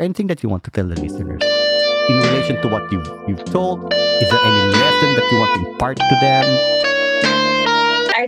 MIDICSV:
0, 0, Header, 1, 5, 480
1, 0, Start_track
1, 0, Tempo, 835655
1, 554, Time_signature, 12, 3, 24, 8
1, 4665, End_track
2, 0, Start_track
2, 0, Title_t, "Overdriven electric guitar"
2, 0, Program_c, 0, 29
2, 812, Note_on_c, 0, 74, 73
2, 2220, Note_off_c, 0, 74, 0
2, 2248, Note_on_c, 0, 74, 67
2, 2473, Note_off_c, 0, 74, 0
2, 2477, Note_on_c, 0, 71, 63
2, 2708, Note_off_c, 0, 71, 0
2, 2721, Note_on_c, 0, 71, 72
2, 3182, Note_off_c, 0, 71, 0
2, 3448, Note_on_c, 0, 79, 76
2, 3673, Note_off_c, 0, 79, 0
2, 3690, Note_on_c, 0, 74, 69
2, 3914, Note_off_c, 0, 74, 0
2, 3931, Note_on_c, 0, 73, 63
2, 4154, Note_off_c, 0, 73, 0
2, 4168, Note_on_c, 0, 72, 63
2, 4392, Note_off_c, 0, 72, 0
2, 4402, Note_on_c, 0, 70, 63
2, 4629, Note_off_c, 0, 70, 0
2, 4647, Note_on_c, 0, 67, 62
2, 4665, Note_off_c, 0, 67, 0
2, 4665, End_track
3, 0, Start_track
3, 0, Title_t, "Tonewheel organ"
3, 0, Program_c, 1, 16
3, 549, Note_on_c, 1, 58, 46
3, 549, Note_on_c, 1, 60, 46
3, 551, Note_on_c, 1, 66, 50
3, 789, Note_on_c, 1, 57, 56
3, 791, Note_off_c, 1, 58, 0
3, 791, Note_off_c, 1, 60, 0
3, 792, Note_off_c, 1, 66, 0
3, 793, Note_on_c, 1, 59, 56
3, 796, Note_on_c, 1, 65, 58
3, 3407, Note_off_c, 1, 57, 0
3, 3409, Note_off_c, 1, 59, 0
3, 3411, Note_off_c, 1, 65, 0
3, 3443, Note_on_c, 1, 59, 54
3, 3443, Note_on_c, 1, 65, 52
3, 3447, Note_on_c, 1, 63, 53
3, 3677, Note_off_c, 1, 59, 0
3, 3678, Note_off_c, 1, 65, 0
3, 3679, Note_on_c, 1, 62, 57
3, 3680, Note_off_c, 1, 63, 0
3, 3684, Note_on_c, 1, 64, 52
3, 3686, Note_on_c, 1, 58, 52
3, 4665, Note_off_c, 1, 58, 0
3, 4665, Note_off_c, 1, 62, 0
3, 4665, Note_off_c, 1, 64, 0
3, 4665, End_track
4, 0, Start_track
4, 0, Title_t, "Fingered electric bass"
4, 0, Program_c, 2, 33
4, 555, Note_on_c, 2, 43, 64
4, 1253, Note_off_c, 2, 43, 0
4, 1270, Note_on_c, 2, 40, 73
4, 1970, Note_off_c, 2, 40, 0
4, 1990, Note_on_c, 2, 41, 69
4, 2690, Note_off_c, 2, 41, 0
4, 2714, Note_on_c, 2, 43, 74
4, 3411, Note_off_c, 2, 43, 0
4, 3424, Note_on_c, 2, 36, 66
4, 4125, Note_off_c, 2, 36, 0
4, 4148, Note_on_c, 2, 38, 76
4, 4665, Note_off_c, 2, 38, 0
4, 4665, End_track
5, 0, Start_track
5, 0, Title_t, "Drums"
5, 553, Note_on_c, 9, 36, 87
5, 554, Note_on_c, 9, 42, 63
5, 610, Note_off_c, 9, 36, 0
5, 611, Note_off_c, 9, 42, 0
5, 1030, Note_on_c, 9, 42, 48
5, 1088, Note_off_c, 9, 42, 0
5, 1271, Note_on_c, 9, 42, 71
5, 1284, Note_on_c, 9, 38, 89
5, 1328, Note_off_c, 9, 42, 0
5, 1341, Note_off_c, 9, 38, 0
5, 1751, Note_on_c, 9, 42, 50
5, 1809, Note_off_c, 9, 42, 0
5, 1990, Note_on_c, 9, 42, 65
5, 1991, Note_on_c, 9, 36, 63
5, 2048, Note_off_c, 9, 36, 0
5, 2048, Note_off_c, 9, 42, 0
5, 2469, Note_on_c, 9, 42, 53
5, 2527, Note_off_c, 9, 42, 0
5, 2711, Note_on_c, 9, 42, 72
5, 2724, Note_on_c, 9, 38, 94
5, 2768, Note_off_c, 9, 42, 0
5, 2781, Note_off_c, 9, 38, 0
5, 3188, Note_on_c, 9, 42, 50
5, 3246, Note_off_c, 9, 42, 0
5, 3427, Note_on_c, 9, 36, 90
5, 3428, Note_on_c, 9, 42, 68
5, 3485, Note_off_c, 9, 36, 0
5, 3485, Note_off_c, 9, 42, 0
5, 3908, Note_on_c, 9, 42, 45
5, 3966, Note_off_c, 9, 42, 0
5, 4144, Note_on_c, 9, 42, 68
5, 4157, Note_on_c, 9, 38, 91
5, 4201, Note_off_c, 9, 42, 0
5, 4214, Note_off_c, 9, 38, 0
5, 4629, Note_on_c, 9, 42, 50
5, 4665, Note_off_c, 9, 42, 0
5, 4665, End_track
0, 0, End_of_file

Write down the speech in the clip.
anything that you want to tell the listeners in relation to what you've you've told? Is there any lesson that you want to impart to them? I